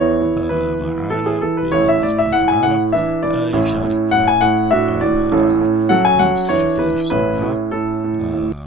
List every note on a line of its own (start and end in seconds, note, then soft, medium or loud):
0.00 0.20 E2 soft
0.00 0.20 E3 soft
0.00 1.69 B3 soft
0.00 1.69 E4 soft
0.00 0.51 C#5 medium
0.21 0.49 E3 soft
0.49 0.79 E3 soft
0.49 1.07 B4 soft
0.81 1.09 E3 soft
1.10 1.41 E3 soft
1.10 1.27 A4 medium
1.26 1.42 G#4 medium
1.41 1.72 E3 soft
1.41 1.58 A4 soft
1.57 1.73 B4 soft
1.72 2.03 A1 soft
1.72 2.03 A2 soft
1.72 2.90 A3 soft
1.72 2.90 E4 soft
1.72 1.88 C#5 medium
1.88 2.04 E5 medium
2.03 2.32 A2 soft
2.03 2.19 D5 medium
2.19 2.34 E5 medium
2.32 2.62 A2 soft
2.32 2.48 F#5 medium
2.48 2.64 G#5 medium
2.63 2.93 A2 soft
2.63 2.81 F#5 medium
2.92 3.22 E3 soft
2.92 3.50 D4 soft
2.92 3.50 E4 soft
2.92 3.20 E5 medium
3.23 3.53 E3 soft
3.23 3.41 D5 medium
3.53 3.82 A1 soft
3.53 3.82 A2 medium
3.53 4.68 C#4 soft
3.53 4.68 E4 soft
3.83 4.11 A2 soft
4.11 4.40 A2 soft
4.11 4.27 F#5 medium
4.28 4.43 G#5 medium
4.41 4.71 A2 soft
4.41 4.68 F#5 medium
4.71 5.00 A2 medium
4.71 5.27 D4 soft
4.71 5.27 F#4 soft
4.71 5.01 E5 medium
5.01 5.30 A2 soft
5.01 5.28 D5 medium
5.32 5.60 A1 soft
5.32 5.60 A2 medium
5.32 5.87 C#4 soft
5.32 5.87 A4 soft
5.61 5.90 A2 soft
5.89 6.18 F#3 medium
5.89 6.46 C#4 soft
5.89 6.46 A4 soft
5.89 6.05 F#5 medium
6.05 6.20 G#5 medium
6.19 6.49 F#3 soft
6.19 6.47 F#5 medium
6.49 6.79 E3 soft
6.49 7.07 D4 soft
6.49 7.07 E4 soft
6.49 6.80 C#5 medium
6.79 7.10 E3 soft
6.79 6.98 B4 medium
7.10 7.42 A1 soft
7.10 7.40 A2 soft
7.10 8.52 C#4 soft
7.10 8.52 E4 soft
7.10 7.48 B4 medium
7.42 7.71 A2 soft
7.71 8.02 A2 soft
7.71 8.52 A4 soft
8.04 8.32 A2 soft
8.34 8.52 A2 soft